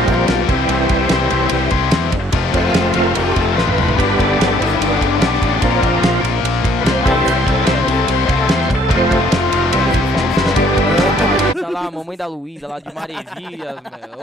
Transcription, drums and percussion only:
0.08 kick medium
0.08 ride medium
0.28 snare loud
0.28 ride medium
0.49 kick loud
0.49 ride medium
0.69 ride medium
0.89 kick medium
0.89 ride medium
1.09 snare loud
1.09 ride loud
1.31 ride medium
1.49 ride loud
1.71 kick medium
1.71 ride medium
1.91 snare loud
1.91 ride medium
2.12 kick medium
2.12 ride medium
2.32 kick loud
2.32 ride loud
2.54 kick medium
2.54 ride medium
2.74 snare loud
2.74 ride loud
2.94 ride medium
3.15 ride loud
3.36 kick medium
3.36 ride medium
3.58 snare medium
3.67 mid tom medium
3.78 mid tom medium
3.89 floor tom medium
3.99 kick loud
3.99 ride medium
4.19 kick medium
4.19 ride medium
4.41 snare loud
4.41 ride loud
4.62 ride medium
4.82 ride loud
5.01 kick medium
5.01 ride medium
5.22 snare loud
5.22 ride medium
5.33 snare soft
5.42 kick medium
5.42 ride medium
5.62 kick loud
5.62 ride medium
5.83 kick medium
5.83 ride medium
6.03 snare loud
6.03 ride loud
6.25 ride medium
6.45 ride loud
6.64 kick medium
6.64 ride medium
6.86 snare loud
6.86 ride medium
7.06 kick loud
7.06 ride medium
7.28 ride loud
7.47 kick medium
7.47 ride medium
7.67 snare loud
7.67 ride loud
7.88 ride medium
8.08 ride loud
8.29 kick medium
8.29 ride medium
8.49 snare loud
8.49 ride medium
8.61 snare soft
8.70 kick medium
8.70 ride medium
8.90 kick loud
8.90 ride medium
9.11 kick medium
9.11 ride medium
9.32 snare loud
9.32 ride loud
9.52 ride medium
9.73 ride loud
9.94 kick medium
9.94 ride medium
10.17 snare medium
10.37 snare loud
10.46 snare medium
10.56 kick loud
10.56 ride medium
10.77 kick medium
10.77 ride medium
10.98 snare loud
10.98 ride medium
11.19 ride medium
11.39 ride loud

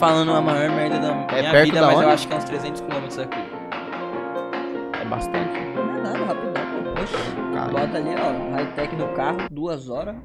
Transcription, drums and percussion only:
0.09 cajon bass loud
0.09 clap medium
0.29 clap soft
0.49 cajon bass medium
0.49 cajon slap loud
0.49 clap medium
0.69 clap medium
0.90 cajon bass medium
1.29 cajon slap loud
1.29 clap medium
1.50 clap soft
1.70 cajon bass loud
1.70 cajon slap soft
1.70 clap medium
1.90 clap soft
2.10 cajon bass medium
2.10 cajon slap loud
2.10 clap medium
2.31 clap medium
2.51 cajon bass medium
2.71 cajon slap soft
2.91 cajon slap medium
2.91 clap medium
3.32 cajon bass medium
3.32 cajon slap soft
3.32 clap medium
3.72 cajon slap medium
3.72 clap medium
3.93 clap medium
4.13 cajon bass medium
4.34 cajon slap soft
4.53 cajon slap medium
4.53 clap medium
4.94 cajon bass medium
4.94 cajon slap soft
4.94 clap medium
5.34 cajon slap loud
5.34 clap medium
5.55 clap medium
5.75 cajon bass medium
6.15 cajon slap medium
6.15 clap medium
6.56 cajon bass medium
6.56 clap medium
6.97 cajon bass medium
6.97 cajon slap loud
6.97 clap medium
7.17 clap medium
7.37 cajon bass medium
7.77 cajon slap medium
7.77 clap medium
7.98 cajon slap soft
8.17 cajon bass medium
8.17 clap medium
8.58 cajon bass medium
8.58 cajon slap medium
8.58 clap medium
8.79 clap medium
8.99 cajon bass medium
9.19 cajon slap soft
9.39 cajon slap medium
9.39 clap medium

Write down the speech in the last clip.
falando a maior merda da minha perto vida, da mas eu onde? acho que é uns 300 quilômetros daqui. É bastante, hein? Não é nada, rapidão, pô. Oxe, Cai. bota ali, ó, high-tech no carro, duas horas.